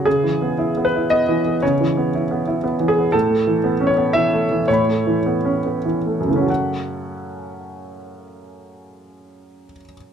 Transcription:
<<
  \new Staff \with { instrumentName = "Grand piano" } { \time 3/4 \key fis \minor \tempo 4 = 111 << { r2. | r2. | r2. | <e'' b'' cis'''>2. |
<fis, cis a cis' fis' a'>2.~ | <fis, cis a cis' fis' a'>2. | } \\ { gis'4. b'8 dis''4 | cis''2 r8 gis'8 | a'4. cis''8 e''4 | cis''2 r4 |
fis''2.~ | fis''2. | } >> }
  \new Staff \with { instrumentName = "Grand piano" } { \time 3/4 \key fis \minor \tuplet 3/2 { cis8 e8 b8 e'8 b8 e'8 b8 e8 b8 } | \tuplet 3/2 { cis8 e8 b8 e'8 b8 e'8 b8 e8 b8 } | \tuplet 3/2 { a,8 a8 e8 b8 cis'8 b8 e8 a8 e8 } | \tuplet 3/2 { a,8 a8 e8 b8 cis'8 b8 e8 a8 e8 } |
r2. | r2. | }
>>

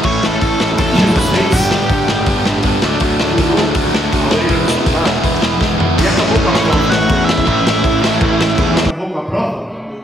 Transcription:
<<
  \new Staff \with { instrumentName = "Lead electric guitar" } { \time 4/4 \key a \major \tempo 4 = 162 <cis'' cis'''>8 <a' a''>4. <a' a''>4 <b' b''>8 <a' a''>8 | <g' g''>2. r4 | r1 | r1 |
r4. <cis' cis''>8 <e' e''>8 <fis' fis''>4 <e' e''>8~ | <e' e''>2.~ <e' e''>8 r8 | }
  \new Staff \with { instrumentName = "Overdriven electric guitar" } { \time 4/4 \key a \major <a, e a cis' e'>8 <a, e a cis' e'>8 <a, e a cis' e'>8 <a, e a cis' e'>8 <a, e a cis' e'>8 <a, e a cis' e'>8 <a, e a cis' e'>8 <a, e a cis' e'>8 | <g, d g b d'>8 <g, d g b d'>8 <g, d g b d'>8 <g, d g b d'>8 <g, d g b d'>8 <g, d g b d'>8 <g, d g b d'>8 <d fis a d'>8 | <d fis a d'>8 <d fis a d'>8 <d fis a d'>8 <d fis a d'>8 <d fis a d'>8 <d fis a d'>8 <d fis a d'>8 <e gis b e'>8 | <e gis b e'>8 <e gis b e'>8 <e gis b e'>8 <e gis b e'>8 <e gis b e'>8 <e gis b e'>8 <e gis b e'>8 <e gis b e'>8 |
<a, e a cis' e'>4. <a, e a cis' e'>2~ <a, e a cis' e'>8 | <a, e a cis' e'>4. <a, e a cis' e'>2~ <a, e a cis' e'>8 | }
  \new Staff \with { instrumentName = "Picked electric bass" } { \clef bass \time 4/4 \key a \major a,,8 a,,8 a,,8 a,,8 a,,8 a,,8 fis,,4 | g,,4 g,,8 g,,8 g,,8 g,,8 g,,8 d,8 | d,8 d,8 d,8 d,8 d,8 d,8 d,8 e,,8 | e,,4 e,,8 e,,8 e,,8 e,,8 e,,4 |
a,,8 a,,8 a,,4 a,,4 e,4 | a,,8 a,,8 a,,4 a,,4 e,4 | }
  \new DrumStaff \with { instrumentName = "Drums" } \drummode { \time 4/4 <cymc bd>8 sn8 <hho bd>8 sn8 <hho bd>8 sn8 <hho bd>8 sn8 | <hho bd>8 sn8 <hho bd>8 sn8 <hho bd>8 sn8 <hho bd>8 sn8 | <hho bd>8 sn8 <hho bd>8 sn8 <hho bd>8 sn8 <hho bd>8 sn8 | <hho bd>8 sn8 <hho bd>8 sn8 <hho bd>8 sn8 <bd sn>8 tomfh8 |
<cymc bd>8 sn8 <cymc bd>8 sn8 <cymc bd>8 sn8 <cymc bd>8 sn16 bd16 | <cymc bd>8 sn8 <cymc bd>8 sn8 <cymc bd>8 sn8 <cymc bd>8 sn16 bd16 | }
>>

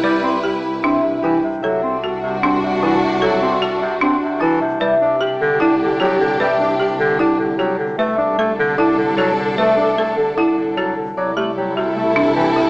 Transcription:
<<
  \new Staff \with { instrumentName = "Harp" } { \time 4/4 \key c \lydian \tempo 4 = 151 <g' d'' e''>4 g'4 e''4 g'4 | e''4 a'4 fis''4 a'4 | e''4 a'4 fis''4 a'4 | e''4 g'4 fis''4 g'4 |
e''4 g'4 fis''4 g'4 | e''4 a'4 fis''4 a'4 | e''4 a'4 fis''4 a'4 | d''4 g'4 e''4 g'4 | }
  \new Staff \with { instrumentName = "Alto flute" } { \time 4/4 \key c \lydian e'2.~ e'8 r8 | fis'1~ | fis'2.~ fis'8 r8 | g'1~ |
g'2.~ g'8 r8 | a'1~ | a'2.~ a'8 r8 | e'1 | }
  \new Staff \with { instrumentName = "Marimba" } { \time 4/4 \key c \lydian b'8 r8 g'8 r8 d'8 r8 e'8 r8 | a'8 r8 fis'8 r8 d'8 r8 e'8 r8 | a'8 r8 fis'8 r8 d'8 r8 e'8 r8 | b'8 r8 g'8 r8 e'8 r8 fis'8 r8 |
b'8 r8 g'8 r8 e'8 r8 fis'8 r8 | b'8 r8 a'8 r8 e'8 r8 fis'8 r8 | b'8 r8 a'8 r8 e'8 r8 fis'8 r8 | r8 g'8 r8 fis'8 r8 d'8 r8 e'8 | }
  \new Staff \with { instrumentName = "String section" } { \time 4/4 \key c \lydian <e' b'>2.~ <e' b'>8 r8 | <d' fis'>1~ | <d' fis'>2.~ <d' fis'>8 r8 | <d' g'>1~ |
<d' g'>2.~ <d' g'>8 r8 | <d' a'>1~ | <d' a'>2.~ <d' a'>8 r8 | <e' a'>1 | }
  \new Staff \with { instrumentName = "Bass clarinet" } { \clef bass \time 4/4 \key c \lydian g8 c'8 r4 c'8 c8 e8 c8 | fis8 c'8 r8 c8 c'8 c8 e8 c8 | fis8 c'8 r8 c8 c'8 c8 e8 c8 | g8 d'8 r8 d8 d'8 d8 fis8 d8 |
g8 d'8 r8 d8 d'8 d8 fis8 d8 | a8 d'8 a8 d8 d'8 d8 fis8 d8 | a8 d'8 a8 d8 d'8 d8 fis8 d8 | fis8 a8 fis8 c8 a8 c8 e8 c8 | }
  \new Staff \with { instrumentName = "Double bass section" } { \clef bass \time 4/4 \key c \lydian c,1 | c,1~ | c,1 | c,1~ |
c,1 | c,1~ | c,1 | c,1 | }
>>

